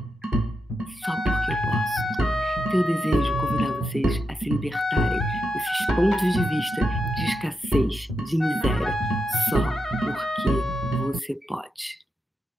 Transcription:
0.24 taiko high, high woodblock
0.32 taiko, taiko low-mid, taiko high, high woodblock
0.70 taiko low-mid, taiko high
0.80 taiko high, high woodblock
1.03 F#5
1.17 taiko high
1.26 F#5, taiko, taiko low-mid, taiko high, high woodblock
1.49 G#5, taiko low-mid
1.63 taiko low-mid, taiko high
1.73 taiko low-mid, taiko high, high woodblock
1.97 F#5, taiko low-mid
2.10 taiko high
2.15 F#5, taiko
2.19 D#5, taiko mid, taiko high, high woodblock
2.56 taiko mid
2.66 D#5, taiko high, high woodblock
3.03 taiko high
3.12 C#5, taiko, taiko mid, taiko high, high woodblock
3.35 taiko mid
3.48 taiko mid, taiko high
3.57 taiko mid, taiko high, high woodblock
3.81 taiko mid
3.95 taiko high
4.04 taiko, taiko low-mid, taiko high, high woodblock
4.41 taiko high
4.50 taiko low-mid, taiko high, high woodblock
4.74 F#5
4.96 taiko, taiko low-mid, taiko high, high woodblock
5.20 G#5, taiko low-mid
5.33 taiko high
5.43 taiko high, high woodblock
5.67 F#5
5.80 taiko high
5.89 G#5, taiko rim, taiko, taiko high, high woodblock
6.12 taiko rim
6.35 F#5, taiko low-mid, taiko mid, taiko high, high woodblock
6.58 taiko high
6.72 taiko high
6.81 G#5, taiko, taiko low-mid, taiko mid, taiko high, high woodblock
6.95 taiko low-mid, taiko mid
7.04 taiko low-mid, taiko mid
7.17 taiko low-mid, taiko mid, taiko high
7.27 taiko high, high woodblock
7.64 taiko high
7.72 taiko, taiko low-mid, taiko high, high woodblock
8.09 taiko low-mid, taiko high
8.18 taiko high, high woodblock
8.41 F#5
8.55 taiko high
8.60 A#3 C#4, taiko, high woodblock
8.65 D#4, taiko low-mid, taiko high
8.69 F#4 G#4
8.76 A#4 C#5
8.82 D#5 F#5
8.86 G#5, taiko low-mid
9.01 taiko low-mid, taiko high
9.10 taiko low-mid, taiko high, high woodblock
9.32 F#5, taiko low-mid
9.47 taiko high
9.55 D#5, taiko, taiko mid, taiko high, high woodblock
9.65 F#5
9.71 D#5
9.77 F#5
9.85 D#5
9.91 F#5, taiko mid, taiko high
9.99 D#5, taiko high, high woodblock
10.07 F#5
10.15 D#5
10.38 taiko high
10.46 C#5, taiko, taiko mid, taiko high, high woodblock
10.69 taiko mid
10.82 taiko mid, taiko high
10.91 taiko mid, taiko high, high woodblock
11.14 taiko mid

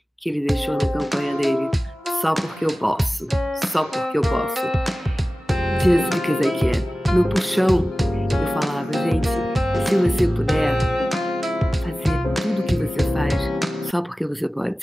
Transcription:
0.49 C4, kick, closed hi-hat
0.80 kick, closed hi-hat
1.00 snare
1.12 F4, snare, clap, closed hi-hat
1.43 E4, closed hi-hat
1.73 kick, closed hi-hat
2.06 F4, closed hi-hat
2.37 snare, clap, closed hi-hat
2.69 closed hi-hat
2.99 kick, closed hi-hat
3.30 C#4, kick, closed hi-hat
3.62 snare, clap, closed hi-hat
3.93 C4, closed hi-hat
4.23 A#3, kick, closed hi-hat
4.56 C4, closed hi-hat
4.74 kick
4.87 snare, clap, closed hi-hat
5.06 kick
5.19 kick, closed hi-hat
5.49 F1 C3 F3 G#3 C4, kick, closed hi-hat
5.80 kick, closed hi-hat
5.99 C3 F3 G#3 C4
6.11 F4, snare, clap, closed hi-hat
6.43 E4, closed hi-hat
6.61 kick
6.73 kick, closed hi-hat
7.05 G#1 F4, kick, closed hi-hat
7.24 C3 F3 G#3 C4
7.37 snare, clap, closed hi-hat
7.69 F1, kick, closed hi-hat
7.99 G1 C#3 F3 G3 A#3, kick, closed hi-hat
8.30 C#3 F3 G3 A#3 C#4, kick, closed hi-hat
8.62 snare, clap, closed hi-hat
8.93 C#3 F3 G3 A#3 C4, closed hi-hat
9.11 kick
9.23 A#3, kick, closed hi-hat
9.43 muted fingered electric bass stroke
9.55 G1 C4, kick, closed hi-hat
9.74 C#3 F3 G3 A#3, snare
9.87 snare, clap, closed hi-hat
10.05 kick
10.18 A1, kick, closed hi-hat
10.48 A#1 C#3 F3 G#3 C4, kick, closed hi-hat
10.80 kick, closed hi-hat
10.99 C#3 F3 G#3 C4
11.12 F4, snare, clap, closed hi-hat
11.42 E4, closed hi-hat
11.61 kick
11.73 kick, closed hi-hat
12.05 C2 F4, kick, closed hi-hat
12.24 C#3 F3 G#3 C4
12.37 snare, clap, closed hi-hat
12.69 A#1, kick, closed hi-hat
12.98 C2 E3 G3 A#3 C4, kick, closed hi-hat
13.30 C3 E3 G3 A#3 C#4, kick, closed hi-hat
13.62 snare, clap, closed hi-hat

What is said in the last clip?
que ele deixou na campanha dele, só porque eu posso, só porque eu posso. Just because I can. No puxão, eu falava, gente, se você puder fazer tudo o que você faz, só porque você pode.